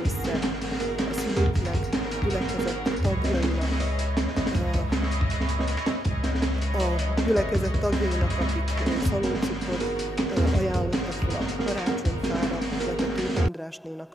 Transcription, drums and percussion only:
0.05 kick, closed hi-hat, tambourine
0.24 snare, closed hi-hat, tambourine
0.34 snare
0.42 snare, closed hi-hat, tambourine
0.53 snare
0.61 snare, open hi-hat, tambourine
0.71 snare
0.80 closed hi-hat, open hi-hat
0.98 snare, closed hi-hat, tambourine
1.09 snare
1.17 snare, open hi-hat, tambourine
1.28 snare
1.36 snare, closed hi-hat, tambourine
1.46 kick
1.55 kick, closed hi-hat, tambourine
1.65 snare, tambourine
1.74 kick, closed hi-hat
1.84 tambourine
1.93 snare, closed hi-hat, tambourine
2.02 snare
2.11 closed hi-hat, tambourine
2.22 kick
2.30 closed hi-hat, tambourine
2.40 snare
2.49 closed hi-hat, tambourine
2.58 snare
2.67 closed hi-hat, tambourine
2.86 snare, closed hi-hat, tambourine
2.96 tambourine
3.04 kick, closed hi-hat, tambourine
3.24 snare, closed hi-hat, tambourine
3.33 snare
3.42 snare, closed hi-hat, tambourine
3.52 snare
3.61 snare, open hi-hat, tambourine
3.71 snare
3.80 closed hi-hat, open hi-hat
3.99 closed hi-hat, tambourine
4.17 snare, closed hi-hat, tambourine
4.28 snare
4.36 snare, closed hi-hat, tambourine
4.46 snare, closed hi-hat
4.55 kick, closed hi-hat, tambourine
4.73 kick, closed hi-hat, tambourine
4.92 snare, closed hi-hat, tambourine
5.03 snare
5.11 closed hi-hat, tambourine
5.21 kick
5.30 closed hi-hat, tambourine
5.40 snare
5.49 closed hi-hat, tambourine
5.59 snare
5.68 closed hi-hat, tambourine
5.77 snare
5.86 snare, closed hi-hat, tambourine
6.05 kick, closed hi-hat, tambourine
6.23 snare, closed hi-hat, tambourine
6.34 snare
6.42 snare, closed hi-hat, tambourine
6.52 snare
6.61 closed hi-hat, tambourine
6.80 closed hi-hat, open hi-hat
6.99 closed hi-hat, tambourine
7.17 snare, closed hi-hat, tambourine
7.28 snare
7.36 tambourine
7.55 kick, closed hi-hat, tambourine
7.65 tambourine
7.74 kick, closed hi-hat
7.84 tambourine
7.92 snare, closed hi-hat, tambourine
8.02 snare
8.11 closed hi-hat, tambourine
8.21 kick
8.30 closed hi-hat, tambourine
8.40 snare
8.49 closed hi-hat, tambourine
8.68 closed hi-hat, tambourine
8.77 snare
8.86 snare, closed hi-hat, tambourine
8.91 snare, closed hi-hat
8.96 snare, closed hi-hat
9.00 snare, closed hi-hat
9.05 kick, closed hi-hat, tambourine
9.23 snare, closed hi-hat, tambourine
9.34 snare
9.42 snare, closed hi-hat, tambourine
9.53 snare
9.61 snare, open hi-hat, tambourine
9.72 snare
9.80 closed hi-hat, open hi-hat
9.99 closed hi-hat, tambourine
10.17 snare, closed hi-hat, tambourine
10.28 snare
10.36 snare, closed hi-hat, tambourine
10.46 snare, closed hi-hat
10.54 kick, closed hi-hat, tambourine
10.74 kick, closed hi-hat, tambourine
10.93 snare, closed hi-hat, tambourine
11.03 snare
11.12 closed hi-hat, tambourine
11.22 kick
11.30 closed hi-hat, tambourine
11.40 snare
11.48 closed hi-hat, tambourine
11.59 snare
11.68 closed hi-hat, tambourine
11.78 snare
11.86 snare, closed hi-hat, tambourine
12.05 kick, closed hi-hat, tambourine
12.23 snare, closed hi-hat, tambourine
12.34 snare
12.42 snare, closed hi-hat, tambourine
12.52 snare
12.61 snare, open hi-hat, tambourine
12.72 snare
12.80 closed hi-hat, open hi-hat
12.99 snare, closed hi-hat, tambourine
13.09 snare
13.17 snare, open hi-hat, tambourine
13.29 snare
13.36 snare, closed hi-hat, tambourine

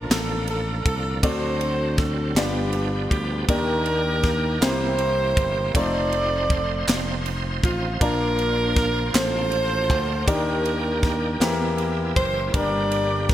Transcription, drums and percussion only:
0.11 snare, clap, ride
0.48 ride
0.86 kick, ride
1.23 kick, ride
1.61 ride
1.98 kick, snare, ride
2.37 snare, clap, ride
2.73 ride
3.11 kick, ride
3.49 kick, ride
3.86 ride
4.23 kick, snare, ride
4.62 snare, clap, ride
4.99 ride
5.37 kick, ride
5.75 kick, ride
6.12 ride
6.50 kick, ride
6.88 snare, clap, ride
7.26 ride
7.64 kick, ride
8.01 kick, ride
8.39 ride
8.76 kick, snare, ride
9.15 snare, clap, ride
9.52 ride
9.90 kick, ride
10.28 kick, ride
10.66 ride
11.03 kick, snare, ride
11.41 snare, clap, ride
11.78 ride
12.16 kick, ride
12.54 kick, ride
12.92 ride
13.29 kick, snare, ride

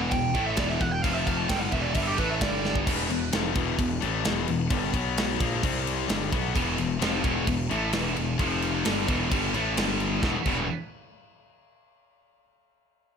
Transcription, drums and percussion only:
0.11 kick, crash
0.34 kick, crash
0.57 kick, snare, crash
0.81 kick, crash
1.04 kick, crash
1.27 kick, crash
1.49 kick, snare, crash
1.72 kick, crash
1.94 kick, crash
2.18 kick, crash
2.41 kick, snare, crash
2.65 snare
2.76 kick
2.87 kick, crash
3.10 crash
3.32 snare, crash
3.55 kick, crash
3.79 kick, crash
4.02 crash
4.25 snare, crash
4.48 crash
4.70 kick, crash
4.94 kick, crash
5.17 snare, crash
5.41 kick, crash
5.63 kick, crash
5.87 crash
6.09 snare, crash
6.33 kick, crash
6.56 kick, crash
6.78 crash
7.02 snare, crash
7.24 kick, crash
7.47 kick, crash
7.71 crash
7.93 snare, crash
8.17 crash
8.39 kick, crash
8.62 crash
8.85 snare, crash
9.08 kick, crash
9.32 kick, crash
9.54 crash
9.77 snare, crash
10.00 crash
10.23 kick, snare
10.45 kick, crash

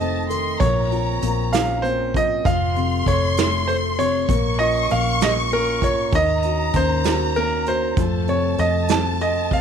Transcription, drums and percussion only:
0.30 closed hi-hat
0.60 kick, closed hi-hat
0.92 closed hi-hat
1.22 closed hi-hat
1.53 snare, closed hi-hat
1.84 closed hi-hat
2.14 kick, closed hi-hat
2.45 kick, closed hi-hat
2.76 closed hi-hat
3.06 kick, closed hi-hat
3.37 snare, closed hi-hat
3.68 closed hi-hat
3.99 closed hi-hat
4.29 kick, closed hi-hat
4.59 closed hi-hat
4.90 closed hi-hat
5.21 snare, closed hi-hat
5.52 closed hi-hat
5.82 kick, closed hi-hat
6.12 kick, closed hi-hat
6.43 closed hi-hat
6.74 kick, closed hi-hat
7.04 snare, closed hi-hat
7.36 closed hi-hat
7.66 closed hi-hat
7.97 kick, closed hi-hat
8.27 closed hi-hat
8.58 closed hi-hat
8.88 snare, closed hi-hat
9.21 closed hi-hat
9.51 kick, closed hi-hat

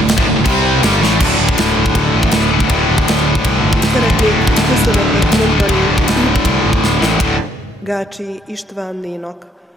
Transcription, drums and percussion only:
0.09 snare, crash
0.18 kick
0.46 kick, crash
0.83 snare, crash
1.03 snare
1.21 kick, crash
1.49 kick
1.58 snare, ride bell
1.86 kick
1.95 kick, ride bell
2.23 kick
2.32 snare, ride bell
2.60 kick
2.70 kick, ride bell
2.98 kick
3.08 snare, ride bell
3.35 kick
3.45 kick, ride bell
3.73 kick
3.82 snare, ride bell
4.10 kick
4.19 kick, ride bell
4.47 kick
4.56 snare, ride bell
4.85 kick
4.94 kick, ride bell
5.22 kick
5.32 snare, ride bell
5.60 kick
5.69 kick, ride bell
5.98 kick
6.08 snare, ride bell
6.36 kick
6.45 kick, ride bell
6.73 kick
6.84 snare
7.02 snare
7.20 kick, ride bell

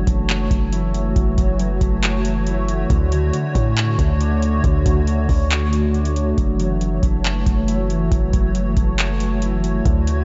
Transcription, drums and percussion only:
0.07 kick, closed hi-hat
0.29 clap, closed hi-hat
0.51 kick, closed hi-hat
0.73 closed hi-hat
0.94 closed hi-hat
1.16 kick, closed hi-hat
1.38 kick, closed hi-hat
1.59 closed hi-hat
1.81 kick, closed hi-hat
2.03 clap, closed hi-hat
2.25 closed hi-hat
2.47 closed hi-hat
2.68 closed hi-hat
2.90 kick, closed hi-hat
3.12 closed hi-hat
3.33 closed hi-hat
3.55 kick, closed hi-hat
3.77 clap, closed hi-hat
3.99 kick, closed hi-hat
4.21 closed hi-hat
4.42 closed hi-hat
4.64 kick, closed hi-hat
4.86 kick, closed hi-hat
5.07 closed hi-hat
5.29 kick, open hi-hat
5.51 clap, closed hi-hat
5.73 closed hi-hat
5.94 closed hi-hat
6.05 closed hi-hat
6.16 closed hi-hat
6.38 kick, closed hi-hat
6.60 closed hi-hat
6.81 closed hi-hat
7.03 kick, closed hi-hat
7.25 clap, closed hi-hat
7.46 kick, closed hi-hat
7.68 closed hi-hat
7.90 closed hi-hat
8.12 kick, closed hi-hat
8.33 kick, closed hi-hat
8.55 closed hi-hat
8.77 kick, closed hi-hat
8.98 clap, closed hi-hat
9.20 closed hi-hat
9.42 closed hi-hat
9.64 closed hi-hat
9.85 kick, closed hi-hat
10.07 closed hi-hat

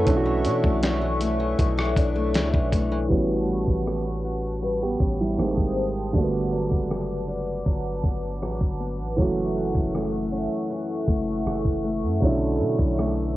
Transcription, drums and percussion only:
0.07 kick, closed hi-hat
0.45 closed hi-hat
0.64 kick
0.83 snare, closed hi-hat
1.21 closed hi-hat
1.59 kick, closed hi-hat
1.79 cross-stick
1.96 kick, closed hi-hat
2.34 snare, closed hi-hat
2.54 kick
2.72 kick, closed hi-hat
3.11 kick
3.49 closed hi-hat
3.68 kick
3.87 cross-stick, closed hi-hat
4.24 closed hi-hat
4.63 closed hi-hat
5.00 kick, closed hi-hat
5.38 cross-stick, closed hi-hat
5.57 kick
5.76 closed hi-hat
6.14 kick, closed hi-hat
6.52 closed hi-hat
6.71 kick
6.90 cross-stick, closed hi-hat
7.28 closed hi-hat
7.66 kick, closed hi-hat
8.04 kick, closed hi-hat
8.42 cross-stick, closed hi-hat
8.61 kick
8.80 closed hi-hat
9.18 kick, closed hi-hat
9.56 closed hi-hat
9.75 kick
9.94 cross-stick, closed hi-hat
10.32 closed hi-hat
10.70 closed hi-hat
11.08 kick, closed hi-hat
11.46 cross-stick, closed hi-hat
11.65 kick
11.84 closed hi-hat
12.22 kick, closed hi-hat
12.60 closed hi-hat
12.79 kick
12.98 cross-stick, closed hi-hat

